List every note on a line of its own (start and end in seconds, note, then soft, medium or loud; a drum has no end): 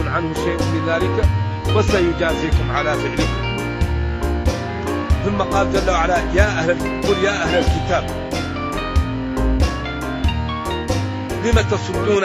0.00 0.28 D#2 medium
0.00 0.54 D#3 medium
0.00 0.54 A#3 medium
0.00 0.99 D#5 medium
0.35 0.55 D#2 medium
0.35 0.47 C#4 medium
0.35 0.47 F4 medium
0.35 0.47 G4 medium
0.35 0.47 A#4 medium
0.35 0.79 C#5 medium
0.35 closed hi-hat medium
0.58 0.93 G2 medium
0.58 0.96 D#3 medium
0.58 0.96 C4 medium
0.58 snare medium
0.58 closed hi-hat medium
0.79 1.14 C#5 medium
1.00 1.19 G2 medium
1.00 1.21 D#3 medium
1.00 1.21 A#3 medium
1.00 1.12 C#4 medium
1.00 1.12 F4 medium
1.00 1.12 G4 medium
1.00 1.12 A#4 medium
1.00 closed hi-hat medium
1.23 1.57 G2 medium
1.23 1.83 D#3 medium
1.23 1.83 A#3 medium
1.23 kick medium
1.23 closed hi-hat medium
1.64 1.84 G2 medium
1.64 1.76 C#4 medium
1.64 1.76 F4 medium
1.64 1.76 G4 medium
1.64 1.77 A#4 medium
1.64 closed hi-hat medium
1.69 1.89 D#5 medium
1.87 2.21 C#2 medium
1.87 2.25 D#3 medium
1.87 2.25 C4 medium
1.87 2.73 F5 medium
1.87 kick medium
1.87 snare loud
1.87 closed hi-hat medium
2.29 2.48 C#2 medium
2.29 2.50 D#3 medium
2.29 2.50 A#3 medium
2.29 2.40 C#4 medium
2.29 2.41 F4 medium
2.29 2.41 G4 medium
2.29 2.41 A#4 medium
2.29 closed hi-hat medium
2.52 3.05 A#1 medium
2.52 3.12 A#2 medium
2.52 3.13 F3 medium
2.52 kick medium
2.52 closed hi-hat medium
2.77 2.96 C#5 medium
2.92 3.04 D4 medium
2.92 3.04 F4 medium
2.92 3.05 G#4 medium
2.92 3.05 C5 medium
2.92 closed hi-hat medium
2.99 3.18 A#4 medium
3.17 3.50 A#1 medium
3.17 3.54 A#2 medium
3.17 3.55 G3 medium
3.17 snare loud
3.17 closed hi-hat medium
3.22 3.40 C#5 medium
3.43 4.66 A#4 medium
3.56 3.77 A#1 medium
3.56 3.79 A#2 medium
3.56 3.79 F3 medium
3.56 3.69 D4 medium
3.56 3.69 F4 medium
3.56 3.69 G#4 medium
3.56 3.69 C5 medium
3.56 closed hi-hat medium
3.81 4.15 D2 medium
3.81 4.41 A#2 medium
3.81 4.42 F3 medium
3.81 kick medium
3.81 closed hi-hat medium
4.20 4.41 D2 medium
4.20 4.33 D4 medium
4.20 4.33 F4 medium
4.20 4.33 G#4 medium
4.20 4.33 C5 medium
4.20 closed hi-hat soft
4.45 4.98 F2 medium
4.45 4.83 A#2 medium
4.45 4.83 G3 medium
4.45 4.55 C4 medium
4.45 4.55 D4 medium
4.45 4.71 F4 loud
4.45 kick medium
4.45 snare loud
4.45 closed hi-hat medium
4.70 4.88 G#4 medium
4.86 5.08 A#2 medium
4.86 5.08 F3 medium
4.86 4.98 D4 medium
4.86 4.98 F4 medium
4.86 4.98 G#4 medium
4.86 4.98 C5 medium
4.86 5.09 C#5 medium
4.86 closed hi-hat medium
5.10 5.44 F1 medium
5.10 5.70 F2 medium
5.10 5.70 C3 medium
5.10 5.35 D#5 medium
5.10 kick medium
5.10 closed hi-hat medium
5.34 5.67 C5 medium
5.51 5.70 F1 medium
5.51 5.62 D#4 medium
5.51 5.63 G4 medium
5.51 5.63 A4 medium
5.51 5.63 C5 medium
5.51 closed hi-hat medium
5.74 6.08 A1 medium
5.74 6.11 F2 medium
5.74 6.12 D3 medium
5.74 snare loud
5.74 closed hi-hat medium
6.14 6.34 A1 medium
6.14 6.36 F2 medium
6.14 6.36 C3 medium
6.14 6.26 D#4 medium
6.14 6.26 G4 medium
6.14 6.27 A4 medium
6.14 6.27 C5 medium
6.14 closed hi-hat medium
6.38 6.73 A1 medium
6.38 6.98 F2 medium
6.38 6.98 C3 medium
6.38 kick loud
6.38 closed hi-hat medium
6.79 6.99 A1 medium
6.79 6.91 D#4 medium
6.79 6.91 G4 medium
6.79 6.92 A4 medium
6.79 6.92 C5 medium
6.79 closed hi-hat medium
6.86 7.04 C5 medium
7.02 7.37 D#2 medium
7.02 7.40 F2 medium
7.02 7.40 D3 medium
7.02 snare loud
7.02 closed hi-hat medium
7.08 7.26 D5 medium
7.29 7.47 F5 medium
7.44 7.63 D#2 medium
7.44 7.65 F2 medium
7.44 7.65 C3 medium
7.44 7.56 D#4 medium
7.44 7.56 G4 medium
7.44 7.56 A4 medium
7.44 7.56 C5 medium
7.44 snare soft
7.50 8.31 G5 medium
7.61 snare medium
7.67 8.20 F1 medium
7.67 8.27 F2 medium
7.67 8.27 C3 medium
7.67 kick medium
7.67 closed hi-hat medium
7.67 crash medium
8.08 8.20 D#4 medium
8.08 8.20 G4 medium
8.08 8.20 A4 medium
8.08 8.21 C5 medium
8.08 closed hi-hat medium
8.31 8.66 F1 medium
8.31 8.69 F2 medium
8.31 8.69 D3 medium
8.31 snare medium
8.31 closed hi-hat medium
8.36 8.55 F5 medium
8.56 8.75 D5 medium
8.72 8.92 F1 medium
8.72 8.94 F2 medium
8.72 8.94 C3 medium
8.72 8.84 D#4 medium
8.72 8.84 G4 medium
8.72 8.85 A4 medium
8.72 8.85 C5 medium
8.72 closed hi-hat soft
8.78 9.10 D#5 medium
8.96 9.30 A1 medium
8.96 9.56 F2 medium
8.96 9.56 C3 medium
8.96 kick medium
8.96 closed hi-hat medium
9.36 9.56 A1 medium
9.36 9.48 D#4 medium
9.36 9.48 G4 medium
9.36 9.49 A4 medium
9.36 9.49 C5 medium
9.36 closed hi-hat medium
9.60 10.13 C2 medium
9.60 9.97 F2 medium
9.60 9.98 D3 medium
9.60 9.83 C#5 medium
9.60 kick medium
9.60 snare loud
9.60 closed hi-hat medium
9.85 10.25 F5 medium
10.01 10.22 F2 medium
10.01 10.23 C3 medium
10.01 10.13 D#4 medium
10.01 10.13 G4 medium
10.01 10.13 A4 medium
10.01 10.14 C5 medium
10.01 closed hi-hat medium
10.24 10.58 D#2 medium
10.24 10.84 D#3 medium
10.24 10.84 A#3 medium
10.24 kick medium
10.24 closed hi-hat medium
10.28 10.48 A#5 medium
10.49 10.68 C#6 medium
10.65 10.85 D#2 medium
10.65 10.77 F4 medium
10.65 10.77 G4 medium
10.65 10.78 A#4 medium
10.65 10.78 C#5 medium
10.65 closed hi-hat medium
10.71 12.16 A#5 medium
10.88 11.23 G2 medium
10.88 11.26 D#3 medium
10.88 11.26 C4 medium
10.88 snare loud
10.88 closed hi-hat medium
11.29 11.49 G2 medium
11.29 11.51 D#3 medium
11.29 11.51 A#3 medium
11.29 11.42 F4 medium
11.29 11.42 G4 medium
11.29 11.42 A#4 medium
11.29 11.42 C#5 medium
11.29 closed hi-hat medium
11.52 11.87 G2 medium
11.52 12.13 D#3 medium
11.52 12.13 A#3 medium
11.52 kick medium
11.52 closed hi-hat medium
11.93 12.14 G2 medium
11.93 12.06 F4 medium
11.93 12.06 G4 medium
11.93 12.06 A#4 medium
11.93 12.06 C#5 medium
11.93 closed hi-hat medium
11.98 12.16 D#5 loud